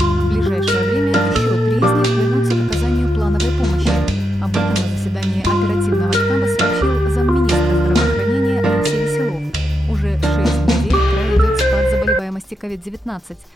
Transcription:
Already playing: tonewheel organ D2
0.00 tonewheel organ G2 F4, kick, ride
0.46 tonewheel organ G4
0.67 tonewheel organ A#4, hi-hat pedal, ride
1.14 hollow-body jazz guitar F3 A#3 D4, tonewheel organ A#4, ride
1.35 tonewheel organ A#2 A4, kick, ride
1.82 hollow-body jazz guitar F3 A#3 D4, tonewheel organ G4
2.04 cross-stick, hi-hat pedal, ride
2.50 tonewheel organ F4, ride
2.72 tonewheel organ D2, kick, ride
3.40 hi-hat pedal, ride
3.63 snare
3.85 hollow-body jazz guitar F3 A#3 D4, snare, ride
4.08 tonewheel organ G2, kick, ride
4.54 hollow-body jazz guitar F3 A#3 D4, ride
4.76 cross-stick, hi-hat pedal, ride
5.22 ride
5.44 tonewheel organ G2 F4, kick, ride
5.92 tonewheel organ G4
6.12 tonewheel organ A#4, hi-hat pedal, ride
6.59 tonewheel organ G2 A#4, hollow-body jazz guitar F3 A#3 D4, ride
6.81 tonewheel organ D2 G4, kick
7.29 tonewheel organ F4
7.49 hollow-body jazz guitar F3 A#3 D4, cross-stick, hi-hat pedal, ride
7.95 tonewheel organ A#4, snare, ride
8.16 tonewheel organ G2
8.64 hollow-body jazz guitar F3 A#3 D4
8.85 tonewheel organ D3, hi-hat pedal, ride
9.54 tonewheel organ D2, kick, ride
10.22 hollow-body jazz guitar F3 A#3 D4, hi-hat pedal
10.45 snare
10.68 snare
10.90 tonewheel organ C2 G4, kick, crash
11.28 tonewheel organ G#4
11.36 tonewheel organ A4, kick
11.59 tonewheel organ C5, hi-hat pedal, ride
12.04 tonewheel organ C2 C5

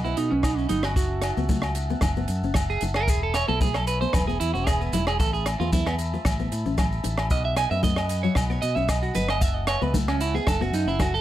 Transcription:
Already playing: fingered electric bass B1, tonewheel organ D#5 F#5 B5
0.04 nylon-string guitar B3, clean electric guitar E4, maracas
0.17 fingered electric bass B2, clean electric guitar D#4, closed hi-hat, muted conga, maracas
0.31 fingered electric bass B1, clean electric guitar C#4, nylon-string guitar C#4
0.43 clean electric guitar D#4, kick, cross-stick, low agogo, maracas
0.57 clean electric guitar C#4, maracas
0.69 fingered electric bass G1, clean electric guitar D#4, nylon-string guitar D#4, closed hi-hat, muted conga, high conga, maracas
0.83 clean electric guitar F#4, cross-stick, low agogo, maracas
0.95 fingered electric bass F#1, clean electric guitar F#4, tonewheel organ E5 F#5 A5, kick, muted conga, maracas
1.22 cross-stick, closed hi-hat, low agogo, maracas
1.37 fingered electric bass C#2, nylon-string guitar B3, maracas
1.49 nylon-string guitar A3, kick, high conga, maracas
1.62 cross-stick, low agogo, maracas
1.75 closed hi-hat, maracas
1.90 nylon-string guitar B3, maracas
2.01 fingered electric bass F#1, kick, cross-stick, muted conga, high conga, low agogo, maracas
2.16 nylon-string guitar B3, maracas
2.28 fingered electric bass F#2, closed hi-hat, muted conga, maracas
2.43 fingered electric bass F#1, nylon-string guitar C#4, maracas
2.54 muted clean electric guitar stroke, kick, cross-stick, high conga, low agogo, maracas
2.70 clean electric guitar G#4, maracas
2.81 fingered electric bass F#1, nylon-string guitar D#4, closed hi-hat, muted conga, maracas
2.94 clean electric guitar A#4, cross-stick, low agogo, maracas
3.07 fingered electric bass E1, clean electric guitar G#4, tonewheel organ G#5 B5, kick, muted conga, maracas
3.23 clean electric guitar A4
3.34 clean electric guitar C#5, cross-stick, closed hi-hat, low agogo, maracas
3.48 fingered electric bass B1, nylon-string guitar B3, clean electric guitar A4, maracas
3.61 nylon-string guitar A3, clean electric guitar G#4, kick, high conga, maracas
3.74 clean electric guitar A4, cross-stick, low agogo, maracas
3.87 clean electric guitar B4, closed hi-hat, maracas
4.01 nylon-string guitar B3, clean electric guitar C5, maracas
4.13 fingered electric bass E1, clean electric guitar B4, kick, cross-stick, muted conga, high conga, low agogo, maracas
4.27 nylon-string guitar B3, clean electric guitar G#4, maracas
4.40 fingered electric bass E2, clean electric guitar E4, closed hi-hat, maracas
4.54 fingered electric bass E1, nylon-string guitar C#4, clean electric guitar F#4, maracas
4.67 clean electric guitar G#4, kick, cross-stick, low agogo, maracas
4.81 clean electric guitar B3, maracas
4.93 fingered electric bass E1, nylon-string guitar D#4, clean electric guitar E4, closed hi-hat, muted conga, high conga, maracas
5.07 clean electric guitar G#4, cross-stick, low agogo, maracas
5.20 fingered electric bass A1, clean electric guitar A4, tonewheel organ E5, kick, muted conga, maracas
5.33 clean electric guitar G#4, maracas
5.46 cross-stick, closed hi-hat, low agogo, maracas
5.60 fingered electric bass E2, nylon-string guitar B3, clean electric guitar F4, maracas
5.73 nylon-string guitar B3, clean electric guitar E4, kick, high conga, maracas
5.87 clean electric guitar B3, cross-stick, low agogo, maracas
5.99 closed hi-hat, maracas
6.14 muted nylon-string guitar stroke, maracas
6.25 fingered electric bass A1, kick, cross-stick, muted conga, high conga, low agogo, maracas
6.39 nylon-string guitar B3, maracas
6.52 fingered electric bass A2, closed hi-hat, maracas
6.66 fingered electric bass A1, nylon-string guitar C#4, maracas
6.78 kick, cross-stick, high conga, low agogo, maracas
6.92 maracas
7.03 fingered electric bass A1, nylon-string guitar D#4, closed hi-hat, muted conga, maracas
7.18 cross-stick, low agogo
7.30 fingered electric bass B1, tonewheel organ D#5 F#5, clean electric guitar D#5, kick, muted conga, maracas
7.45 clean electric guitar E5
7.56 clean electric guitar G#5, cross-stick, closed hi-hat, low agogo, maracas
7.71 fingered electric bass F#2, nylon-string guitar B3, clean electric guitar E5, maracas
7.83 nylon-string guitar A3, clean electric guitar D#5, kick, high conga, maracas
7.96 cross-stick, low agogo, maracas
8.09 closed hi-hat, maracas
8.23 nylon-string guitar F#3, clean electric guitar C#5, maracas
8.35 fingered electric bass B1, muted clean electric guitar stroke, kick, cross-stick, muted conga, high conga, low agogo, maracas
8.50 nylon-string guitar B3, clean electric guitar C#5, maracas
8.62 fingered electric bass B2, clean electric guitar D#5, closed hi-hat, muted conga, maracas
8.76 fingered electric bass B1, nylon-string guitar C#4, clean electric guitar E5, maracas
8.89 clean electric guitar D#5, kick, cross-stick, low agogo, maracas
9.03 clean electric guitar F#4, maracas
9.15 fingered electric bass G1, clean electric guitar B4, muted nylon-string guitar stroke, closed hi-hat, muted conga, high conga, maracas
9.29 clean electric guitar D#5, cross-stick, low agogo, maracas
9.41 fingered electric bass F#1, tonewheel organ E5 A5, clean electric guitar E5, kick, muted conga, maracas
9.55 clean electric guitar D#5
9.67 clean electric guitar C#5, cross-stick, closed hi-hat, low agogo, maracas
9.81 fingered electric bass C#2, nylon-string guitar B3, clean electric guitar B4, maracas
9.94 nylon-string guitar A3, kick, high conga, maracas
10.08 clean electric guitar C#4, cross-stick, low agogo, maracas
10.21 clean electric guitar E4, closed hi-hat, maracas
10.34 nylon-string guitar B3, clean electric guitar G#4, maracas
10.47 fingered electric bass F#1, clean electric guitar A4, kick, cross-stick, muted conga, high conga, low agogo, maracas
10.61 nylon-string guitar B3, clean electric guitar F#4, maracas
10.72 fingered electric bass F#2, clean electric guitar D#4, closed hi-hat, muted conga, maracas
10.86 fingered electric bass F#1, nylon-string guitar C#4, clean electric guitar E4, maracas
10.99 clean electric guitar F#4, kick, cross-stick, high conga, low agogo, maracas
11.14 clean electric guitar A4, maracas

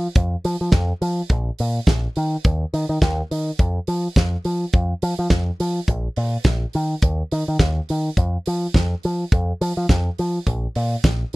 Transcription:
0.15 picked electric bass F2, kick, closed hi-hat
0.45 picked electric bass F3, open hi-hat
0.61 picked electric bass F3
0.72 picked electric bass F2, kick, snare, closed hi-hat
1.02 picked electric bass F3, open hi-hat
1.30 picked electric bass A#1, kick, closed hi-hat
1.59 picked electric bass A#2, open hi-hat
1.87 picked electric bass A#1, kick, snare, closed hi-hat
2.16 picked electric bass D#3, open hi-hat
2.44 picked electric bass D#2, kick, closed hi-hat
2.74 picked electric bass D#3, open hi-hat
2.89 picked electric bass D#3
3.02 picked electric bass D#2, kick, snare, closed hi-hat
3.31 picked electric bass D#3, open hi-hat
3.59 picked electric bass F2, kick, closed hi-hat
3.87 picked electric bass F3, open hi-hat
4.16 picked electric bass F2, kick, snare, closed hi-hat
4.45 picked electric bass F3, open hi-hat
4.73 picked electric bass F2, kick, closed hi-hat
5.02 picked electric bass F3, open hi-hat
5.19 picked electric bass F3
5.30 picked electric bass F2, kick, snare, closed hi-hat
5.60 picked electric bass F3, open hi-hat
5.88 picked electric bass A#1, kick, closed hi-hat
6.16 picked electric bass A#2, open hi-hat
6.44 picked electric bass A#1, kick, snare, closed hi-hat
6.73 picked electric bass D#3, open hi-hat
7.02 picked electric bass D#2, kick, closed hi-hat
7.32 picked electric bass D#3, open hi-hat
7.48 picked electric bass D#3
7.59 picked electric bass D#2, kick, snare, closed hi-hat
7.89 picked electric bass D#3, open hi-hat
8.17 picked electric bass F2, kick, closed hi-hat
8.46 picked electric bass F3, open hi-hat
8.74 picked electric bass F2, kick, snare, closed hi-hat
9.03 picked electric bass F3, open hi-hat
9.32 picked electric bass F2, kick, closed hi-hat
9.61 picked electric bass F3, open hi-hat
9.77 picked electric bass F3
9.89 picked electric bass F2, kick, snare, closed hi-hat
10.18 picked electric bass F3, open hi-hat
10.47 picked electric bass A#1, kick, closed hi-hat
10.75 picked electric bass A#2, open hi-hat
11.04 picked electric bass A#1, kick, snare, closed hi-hat

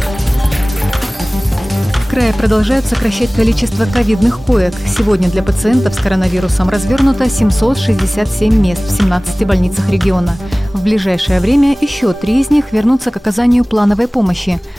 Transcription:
Already playing: analog synth pad G3 D4 G5
0.06 acid bass G3, tambourine, cowbell
0.19 sub bass G1, acid bass A#2, kick, open hi-hat, ride, tambourine
0.32 acid bass C3, closed hi-hat, tambourine
0.44 acid bass D3, kick, closed hi-hat, tambourine, cowbell
0.57 acid bass G3, kick, tambourine
0.69 sub bass G1, acid bass G3, closed hi-hat, open hi-hat, ride, tambourine
0.76 closed hi-hat
0.82 acid bass G2, closed hi-hat, tambourine, cowbell
0.94 acid bass G2, kick, snare, clap, closed hi-hat, tambourine
1.07 acid bass A2, clap, tambourine
1.20 sub bass G1, acid bass F3, snare, closed hi-hat, open hi-hat, ride, tambourine, cowbell
1.32 acid bass G3, closed hi-hat, tambourine
1.45 acid bass G2, kick, closed hi-hat, open hi-hat, tambourine
1.58 acid bass G3, snare, closed hi-hat, tambourine, cowbell
1.70 sub bass G2, acid bass G3, snare, closed hi-hat, open hi-hat, ride, tambourine
1.83 acid bass G2, closed hi-hat, open hi-hat, tambourine
1.95 acid bass A#2, kick, snare, clap, closed hi-hat, tambourine, cowbell
2.08 acid bass G2, tambourine
2.20 sub bass G1, acid bass G2, kick, snare, closed hi-hat, open hi-hat, ride, tambourine
2.27 snare, closed hi-hat
2.33 acid bass G3, snare, closed hi-hat, tambourine, cowbell
2.39 snare, closed hi-hat
2.46 acid bass G2, analog synth pad G3 D4 D5, ambient pad G4, kick, closed hi-hat, crash
2.58 acid bass F2, kick, closed hi-hat
2.71 sub bass G1, acid bass G3, closed hi-hat, open hi-hat
2.84 acid bass G2, closed hi-hat
2.96 acid bass A#2, kick, snare, clap, closed hi-hat
3.04 ambient pad D5
3.09 acid bass G3, closed hi-hat
3.21 sub bass G1, acid bass A#2, closed hi-hat, open hi-hat
3.34 acid bass G2, closed hi-hat
3.46 acid bass D3, kick, closed hi-hat
3.59 acid bass A#2, closed hi-hat
3.72 sub bass G2, acid bass G3, closed hi-hat, open hi-hat
3.84 acid bass G2, snare, closed hi-hat
3.89 ambient pad G5
3.97 acid bass A#2, kick, snare, clap, closed hi-hat
4.10 acid bass G3
4.22 sub bass G1, acid bass A#2, kick, open hi-hat
4.35 acid bass C3, closed hi-hat
4.47 acid bass D3, kick, closed hi-hat
4.60 acid bass G3, kick, closed hi-hat
4.72 sub bass G1, acid bass G3, closed hi-hat, open hi-hat
4.85 acid bass G2, closed hi-hat
4.97 acid bass G2, kick, snare, clap, closed hi-hat
5.10 acid bass A2, clap, closed hi-hat
5.23 sub bass G1, acid bass F3, closed hi-hat, open hi-hat
5.36 acid bass G3, closed hi-hat
5.48 acid bass G2, kick, closed hi-hat
5.61 acid bass G3, closed hi-hat
5.73 sub bass G2, acid bass G3, closed hi-hat, open hi-hat
5.86 acid bass G2, closed hi-hat
5.98 acid bass A#2, kick, snare, clap, closed hi-hat
6.11 acid bass G2
6.24 sub bass G1, acid bass G2, kick, snare, closed hi-hat, open hi-hat
6.30 snare, closed hi-hat
6.36 acid bass G3, snare, closed hi-hat
6.43 snare, closed hi-hat
6.49 acid bass G2, kick, closed hi-hat
6.62 acid bass F2, kick, closed hi-hat
6.74 sub bass G1, acid bass G3, open hi-hat
6.87 acid bass G2, closed hi-hat
6.99 acid bass A#2, kick, clap, closed hi-hat
7.12 acid bass G3, closed hi-hat
7.25 sub bass G1, acid bass A#2, open hi-hat
7.37 acid bass G2, closed hi-hat
7.50 acid bass D3, kick, closed hi-hat
7.63 acid bass A#2, closed hi-hat
7.75 sub bass G2, acid bass G3, open hi-hat
7.88 acid bass G2, closed hi-hat
8.00 acid bass A#2, kick, clap, closed hi-hat
8.13 acid bass G3
8.25 sub bass G1, acid bass A#2, kick, open hi-hat
8.38 acid bass C3, closed hi-hat
8.51 acid bass D3, kick, closed hi-hat
8.63 acid bass G3, kick, closed hi-hat
8.76 sub bass G1, acid bass G3, open hi-hat
8.89 acid bass G2, closed hi-hat
9.01 acid bass G2, kick, clap, closed hi-hat
9.14 acid bass A2, clap, closed hi-hat
9.26 sub bass G1, acid bass F3, open hi-hat
9.39 acid bass G3, closed hi-hat
9.51 acid bass G2, kick, closed hi-hat
9.64 acid bass G3, closed hi-hat
9.77 sub bass G2, acid bass G3, open hi-hat
9.90 acid bass G2, closed hi-hat
10.02 acid bass A#2, kick, clap, closed hi-hat
10.15 acid bass G2
10.27 sub bass G1, acid bass G2, kick, open hi-hat
10.40 acid bass G3, closed hi-hat
10.52 sub bass G1, acid bass G2, ambient pad G4, kick, snare
10.60 ambient pad D5
10.68 ambient pad G5
11.28 sub bass G1, acid bass G2, kick, crash

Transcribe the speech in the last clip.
Крае продолжают сокращать количество ковидных коек. Сегодня для пациентов с коронавирусом развернуто 767 мест в 17 больницах региона. В ближайшее время еще три из них вернутся к оказанию плановой помощи.